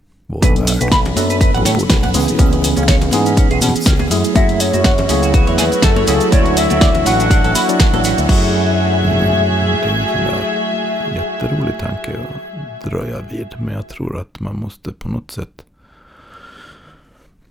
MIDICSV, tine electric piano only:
0, 0, Header, 1, 2, 480
1, 0, Start_track
1, 0, Key_signature, 3, "minor"
1, 0, Tempo, 491803
1, 413, Time_signature, 4, 2, 24, 8
1, 13643, End_track
2, 0, Start_track
2, 0, Title_t, "Tine electric piano"
2, 0, Program_c, 0, 4
2, 405, Note_on_c, 0, 54, 81
2, 411, Note_on_c, 0, 59, 77
2, 418, Note_on_c, 0, 62, 79
2, 425, Note_on_c, 0, 69, 90
2, 1103, Note_off_c, 0, 54, 0
2, 1106, Note_off_c, 0, 59, 0
2, 1110, Note_off_c, 0, 62, 0
2, 1113, Note_off_c, 0, 69, 0
2, 1126, Note_on_c, 0, 54, 91
2, 1132, Note_on_c, 0, 59, 82
2, 1137, Note_on_c, 0, 62, 84
2, 1144, Note_on_c, 0, 69, 101
2, 2063, Note_off_c, 0, 54, 0
2, 2066, Note_off_c, 0, 59, 0
2, 2069, Note_off_c, 0, 62, 0
2, 2073, Note_off_c, 0, 69, 0
2, 2088, Note_on_c, 0, 52, 99
2, 2090, Note_on_c, 0, 59, 91
2, 2093, Note_on_c, 0, 61, 92
2, 2096, Note_on_c, 0, 68, 109
2, 2305, Note_off_c, 0, 52, 0
2, 2306, Note_off_c, 0, 59, 0
2, 2307, Note_off_c, 0, 61, 0
2, 2309, Note_off_c, 0, 68, 0
2, 2321, Note_on_c, 0, 52, 92
2, 2328, Note_on_c, 0, 59, 84
2, 2335, Note_on_c, 0, 61, 85
2, 2343, Note_on_c, 0, 68, 102
2, 3021, Note_off_c, 0, 52, 0
2, 3025, Note_off_c, 0, 59, 0
2, 3028, Note_off_c, 0, 61, 0
2, 3032, Note_off_c, 0, 68, 0
2, 3043, Note_on_c, 0, 52, 93
2, 3049, Note_on_c, 0, 59, 87
2, 3056, Note_on_c, 0, 61, 88
2, 3063, Note_on_c, 0, 68, 108
2, 3982, Note_off_c, 0, 52, 0
2, 3985, Note_off_c, 0, 59, 0
2, 3989, Note_off_c, 0, 61, 0
2, 3992, Note_off_c, 0, 68, 0
2, 4006, Note_on_c, 0, 54, 95
2, 4007, Note_on_c, 0, 57, 91
2, 4012, Note_on_c, 0, 64, 90
2, 4014, Note_on_c, 0, 68, 106
2, 4223, Note_off_c, 0, 54, 0
2, 4224, Note_off_c, 0, 57, 0
2, 4226, Note_off_c, 0, 64, 0
2, 4227, Note_off_c, 0, 68, 0
2, 4240, Note_on_c, 0, 54, 83
2, 4247, Note_on_c, 0, 57, 78
2, 4253, Note_on_c, 0, 64, 77
2, 4261, Note_on_c, 0, 68, 92
2, 4941, Note_off_c, 0, 54, 0
2, 4944, Note_off_c, 0, 57, 0
2, 4947, Note_off_c, 0, 64, 0
2, 4951, Note_off_c, 0, 68, 0
2, 4962, Note_on_c, 0, 54, 88
2, 4969, Note_on_c, 0, 57, 85
2, 4975, Note_on_c, 0, 64, 87
2, 4983, Note_on_c, 0, 68, 108
2, 5902, Note_off_c, 0, 54, 0
2, 5905, Note_off_c, 0, 57, 0
2, 5908, Note_off_c, 0, 64, 0
2, 5912, Note_off_c, 0, 68, 0
2, 5927, Note_on_c, 0, 54, 103
2, 5932, Note_on_c, 0, 57, 88
2, 5934, Note_on_c, 0, 64, 91
2, 5937, Note_on_c, 0, 68, 112
2, 6144, Note_off_c, 0, 54, 0
2, 6147, Note_off_c, 0, 57, 0
2, 6148, Note_off_c, 0, 64, 0
2, 6149, Note_off_c, 0, 68, 0
2, 6161, Note_on_c, 0, 54, 92
2, 6167, Note_on_c, 0, 62, 86
2, 6174, Note_on_c, 0, 64, 86
2, 6180, Note_on_c, 0, 73, 110
2, 6861, Note_off_c, 0, 54, 0
2, 6864, Note_off_c, 0, 62, 0
2, 6868, Note_off_c, 0, 64, 0
2, 6871, Note_off_c, 0, 73, 0
2, 6883, Note_on_c, 0, 54, 95
2, 6889, Note_on_c, 0, 62, 91
2, 6895, Note_on_c, 0, 64, 90
2, 6902, Note_on_c, 0, 85, 109
2, 7473, Note_off_c, 0, 54, 0
2, 7476, Note_off_c, 0, 62, 0
2, 7479, Note_off_c, 0, 64, 0
2, 7483, Note_off_c, 0, 85, 0
2, 7502, Note_on_c, 0, 54, 100
2, 7506, Note_on_c, 0, 62, 87
2, 7508, Note_on_c, 0, 64, 86
2, 7511, Note_on_c, 0, 74, 101
2, 7712, Note_off_c, 0, 54, 0
2, 7714, Note_off_c, 0, 62, 0
2, 7715, Note_off_c, 0, 64, 0
2, 7717, Note_off_c, 0, 74, 0
2, 7738, Note_on_c, 0, 54, 78
2, 7744, Note_on_c, 0, 62, 66
2, 7746, Note_on_c, 0, 64, 69
2, 7748, Note_on_c, 0, 74, 85
2, 8064, Note_off_c, 0, 54, 0
2, 8067, Note_off_c, 0, 62, 0
2, 8068, Note_off_c, 0, 64, 0
2, 8069, Note_off_c, 0, 74, 0
2, 8080, Note_on_c, 0, 54, 91
2, 8091, Note_on_c, 0, 57, 80
2, 8101, Note_on_c, 0, 64, 81
2, 8112, Note_on_c, 0, 68, 99
2, 11950, Note_off_c, 0, 54, 0
2, 11961, Note_off_c, 0, 57, 0
2, 11971, Note_off_c, 0, 64, 0
2, 11981, Note_off_c, 0, 68, 0
2, 13643, End_track
0, 0, End_of_file